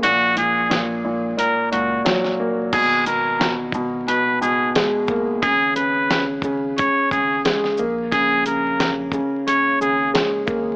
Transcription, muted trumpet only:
X:1
M:4/4
L:1/16
Q:"Swing 16ths" 1/4=89
K:G#m
V:1 name="Muted trumpet"
F2 G3 z3 A2 F2 z4 | G2 A3 z3 B2 G2 z4 | G2 B3 z3 c2 G2 z4 | G2 A3 z3 c2 G2 z4 |]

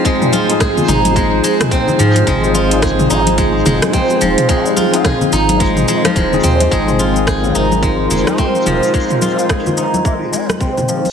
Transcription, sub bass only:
X:1
M:4/4
L:1/8
Q:"Swing 16ths" 1/4=108
K:Ab
V:1 name="Sub bass" clef=bass
z3 A,,,2 z2 A,, | A,,,3 A,,,2 F,,, z E,,, | z3 A,,,2 z E,,, E,, | A,,,3 A,,,2 F,,, z E,,, |
z8 |]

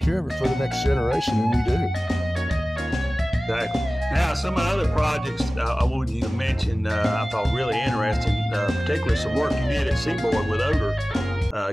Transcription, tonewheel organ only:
X:1
M:4/4
L:1/8
Q:"Swing" 1/4=146
K:Bbm
V:1 name="Tonewheel organ"
z3 [B,DEG] z4 | z3 [B,DEG] z [B,DEF] z2 | z6 z [B,DFA] | z6 z [CEF=A] |
z6 z [CEF=A] | z4 [CEF=A]2 [CEFA] z | [B,DFA]3 z3 [B,DFA] z |]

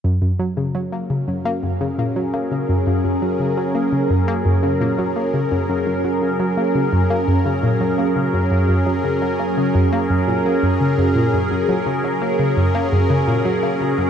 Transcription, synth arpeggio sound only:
X:1
M:4/4
L:1/16
Q:1/4=85
K:Gb
V:1 name="Synth arpeggio sound" clef=bass
G,, G,, G, D, G, B, D, G,, B, G,, D, B,, G, B, D, G,, | G,, G,, G, D, G, B, D, G,, B, G,, D, B,, G, B, D, G,, | G,, G,, G, D, G, B, D, G,, B, G,, D, B,, G, B, D, G,, | G,, G,, G, D, G, B, D, G,, B, G,, B,, G, G,, D, G,, B,, |
G,, G,, G, D, G, B, D, G,, B, G,, D, B,, G, B, D, G,, |]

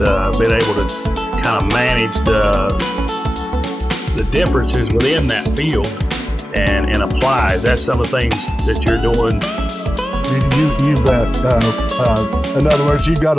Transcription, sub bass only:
X:1
M:4/4
L:1/16
Q:"Swing 16ths" 1/4=109
K:F#m
V:1 name="Sub bass" clef=bass
F,,,3 A,,, z A,,, z F,,, F,,, F,,, z E,,, E,,, E,,, z C,, | F,,,3 F,,, z A,,, z A,,, C,, C,, z B,,, z A,,, E,,, F,,, | B,,,3 C,, z C,, z B,,, B,,, B,,, z A,,, A,,, A,,, z F,,, | B,,,3 B,,, z C,, z B,,, D,, D,, z C,, z B,,, B,,, C,, |
F,,,3 A,,, z A,,, z F,,, F,,, F,,, z E,,, E,,, E,,, z C,, | F,,,3 F,,, z A,,, z A,,, C,, C,, z B,,, z A,,, E,,, F,,, |]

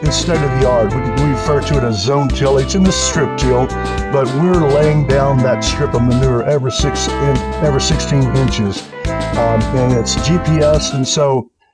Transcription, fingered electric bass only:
X:1
M:4/4
L:1/8
Q:"Swing 16ths" 1/4=107
K:C
V:1 name="Fingered electric bass" clef=bass
A,,,3 ^F,,, =F,,, F,,, z2 | C,,3 C, B,,, B,,, z2 | A,,,3 A,, F,,, F,,, z2 | C,,3 C,, B,,, B,,, z2 |
A,,,3 C,, F,,, F,,, z2 |]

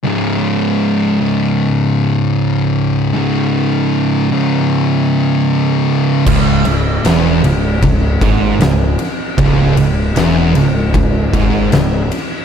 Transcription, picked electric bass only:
X:1
M:4/4
L:1/8
Q:1/4=77
K:C#m
V:1 name="Picked electric bass" clef=bass
z8 | z8 | C,,, C,,, E,,, C,,, C,,, G,,, C,,, z | C,,, C,,, E,,, C,,, C,,, G,,, C,,, z |]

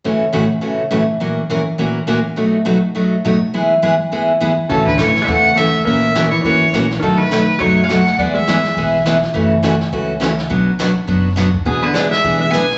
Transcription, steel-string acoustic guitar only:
X:1
M:4/4
L:1/8
Q:"Swing" 1/4=207
K:A
V:1 name="Steel-string acoustic guitar"
[A,,C,E,A,CF] z [A,,C,E,A,CF] z [A,,C,E,A,CF] z [A,,C,E,A,CF] z | [^A,,E,^A,CF^A] z [A,,E,A,CFA] z [A,,E,A,CFA] z [A,,E,A,CFA] z | [B,,F,A,^DF] z [B,,F,A,DF] z [B,,F,A,DF] z [B,,F,A,DF] z | [E,G,B,EG] z [E,G,B,EG] z [E,G,B,EG] z [E,G,B,EG] z |
[C,E,A,CF] z [C,E,A,CF] z [C,E,A,CF] z [C,E,A,CF] z | [E,^A,CF^A] z [E,A,CFA] z [E,A,CFA] z [E,A,CFA] z | [B,,F,A,^DF] z [B,,F,A,DF] z [B,,F,A,DF] z [B,,F,A,DF] z | [E,G,B,EG] z [E,G,B,EG] z [E,G,B,EG] z [E,G,B,EG] z |
[C,E,A,CF] z [C,E,A,CF] z [C,E,A,CF] z [C,E,A,CF] z | [B,,F,B,DF] z [B,,F,B,DF] z [B,,F,B,DF] z [B,,F,B,DF] z | [E,B,DG] z [E,B,DG] z [E,B,DG] z [E,B,DG] z |]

